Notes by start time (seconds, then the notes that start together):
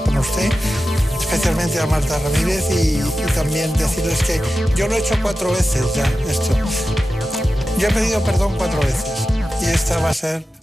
Already playing: A3 G4 A4 D5 E5 A5 C6
0.05 A1 A3, kick, closed hi-hat, ride, shekere
0.18 D3, shekere
0.28 cross-stick, open hi-hat, ride
0.40 A1 A2, closed hi-hat, low conga, shekere
0.51 kick, snare, clap, closed hi-hat, ride, shekere
0.64 A2, low conga, shekere
0.75 E2 C3, clap, open hi-hat, ride
0.87 A3, cross-stick, snare, closed hi-hat, shekere
0.98 A2, kick, snare, clap, closed hi-hat, ride
1.10 A1 C3, shekere
1.21 open hi-hat, ride
1.33 D6, snare, closed hi-hat, low conga, shekere
1.44 A2 A3, kick, clap, closed hi-hat, ride, shekere
1.51 G5
1.56 D3, cross-stick, snare, shekere
1.67 open hi-hat, ride
1.79 A2, closed hi-hat, shekere
1.90 A1 A2 A4 C5, kick, closed hi-hat, crash, ride, shekere
2.02 C3, shekere
2.13 cross-stick, open hi-hat, ride
2.25 A1, closed hi-hat, shekere
2.36 A3, kick, snare, clap, closed hi-hat, ride, shekere
2.48 D3, shekere
2.59 E2, open hi-hat, ride
2.72 A2, cross-stick, snare, closed hi-hat, shekere
2.82 kick, closed hi-hat, ride, shekere
2.95 A1 A2, snare, low conga, shekere
3.05 C3, open hi-hat, ride
3.18 A3, closed hi-hat, ride, shekere
3.29 A1 A2, kick, snare, clap, closed hi-hat, open hi-hat, ride, shekere
3.40 C3, cross-stick, shekere
3.52 open hi-hat, ride
3.63 closed hi-hat, shekere
3.75 A1 A3, kick, closed hi-hat, ride, shekere
3.86 D3, shekere
3.98 cross-stick, open hi-hat, ride
4.10 A1 A2, closed hi-hat, shekere
4.21 kick, snare, clap, closed hi-hat, ride
4.33 A2, shekere
4.44 E2 C3, clap, open hi-hat, ride
4.56 A3, cross-stick, snare, closed hi-hat, shekere
4.67 A2, kick, closed hi-hat, ride, shekere
4.79 A1 C3, shekere
4.90 open hi-hat, ride
5.02 closed hi-hat, ride, shekere
5.13 A1 A3, kick, snare, clap, closed hi-hat, ride, shekere
5.25 D3, cross-stick, snare, shekere
5.36 open hi-hat, ride
5.48 A2, closed hi-hat, shekere
5.59 A1, kick, closed hi-hat, ride, shekere
5.72 A2, shekere
5.82 C3, cross-stick, open hi-hat, ride
5.94 A1 A3, closed hi-hat, shekere
6.05 A2, kick, snare, clap, closed hi-hat, ride, shekere
6.18 C3, shekere
6.29 E2, open hi-hat, ride
6.41 cross-stick, snare, closed hi-hat, shekere
6.51 A3, kick, closed hi-hat, ride, shekere
6.64 A1 D3, snare, low conga, shekere
6.75 open hi-hat, ride
6.87 A2, closed hi-hat, ride, shekere
6.98 A1, kick, snare, clap, closed hi-hat, open hi-hat, ride
7.10 A2, cross-stick, shekere
7.21 C3, open hi-hat, ride
7.33 A3, closed hi-hat, shekere
7.44 A1 A2, kick, closed hi-hat, ride, shekere
7.56 C3, shekere
7.67 cross-stick, open hi-hat, ride
7.79 A1, closed hi-hat, shekere
7.90 A3, kick, snare, clap, closed hi-hat, ride, shekere
8.01 D3, shekere
8.13 E2, clap, open hi-hat, ride
8.25 A2, cross-stick, snare, closed hi-hat, shekere
8.36 kick, closed hi-hat, ride, shekere
8.48 A1 A2, shekere
8.59 A3, open hi-hat, ride
8.71 A2 G6, closed hi-hat, ride, shekere
8.82 A1 A2, kick, snare, clap, closed hi-hat, ride
8.95 C4, cross-stick, snare, shekere
9.05 open hi-hat, ride
9.17 A2, closed hi-hat, shekere
9.29 A1 A3 E5, kick, closed hi-hat, ride, shekere
9.41 D3, shekere
9.52 cross-stick, open hi-hat, ride
9.63 A1 A2, closed hi-hat, shekere
9.75 kick, snare, clap, closed hi-hat, ride, shekere
9.86 A2, shekere
9.98 E2 C3, open hi-hat, ride